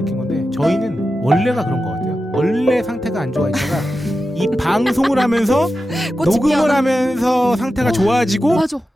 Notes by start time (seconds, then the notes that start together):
Already playing: A2 E3 G3 C5
0.30 C4
0.63 E4 E5
0.98 G3
1.31 A2 F#5
1.67 E3
2.01 F#3
2.34 D4 A4
2.67 E4 C5
3.03 F#3
3.35 G2 D5
3.71 D3
4.05 G3
4.40 B3 A4
4.74 F#4 B4
5.13 G3
5.48 G2 B4
5.90 E3
6.26 G3 C5
6.66 C4
7.04 E4
7.44 G3
7.81 A2
8.04 E4
8.27 G3
8.49 E3 E5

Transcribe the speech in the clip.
느낀 건데 저희는 원래가 그런 것 같아요. 원래 상태가 안 좋아했다가 이 방송을 하면서 녹음을 피어나 하면서 상태가 어, 좋아지고 맞아.